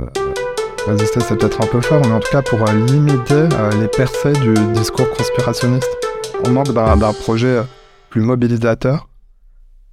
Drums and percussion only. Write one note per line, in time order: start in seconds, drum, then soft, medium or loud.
0.15 closed hi-hat medium
0.36 closed hi-hat medium
0.57 closed hi-hat medium
0.78 closed hi-hat medium
0.99 closed hi-hat medium
1.20 closed hi-hat medium
1.41 closed hi-hat medium
1.62 closed hi-hat medium
1.83 closed hi-hat medium
2.04 closed hi-hat medium
2.25 closed hi-hat medium
2.46 closed hi-hat medium
2.67 closed hi-hat medium
2.88 closed hi-hat medium
3.09 closed hi-hat medium
3.30 closed hi-hat medium
3.51 closed hi-hat medium
3.72 closed hi-hat medium
3.93 closed hi-hat medium
4.14 closed hi-hat medium
4.35 closed hi-hat medium
4.56 closed hi-hat medium
4.77 closed hi-hat medium
4.98 closed hi-hat medium
5.19 closed hi-hat medium
5.39 closed hi-hat medium
5.61 closed hi-hat medium
5.82 closed hi-hat medium
6.02 closed hi-hat medium
6.24 closed hi-hat medium
6.45 closed hi-hat medium
6.65 closed hi-hat medium
6.87 kick loud
6.87 crash medium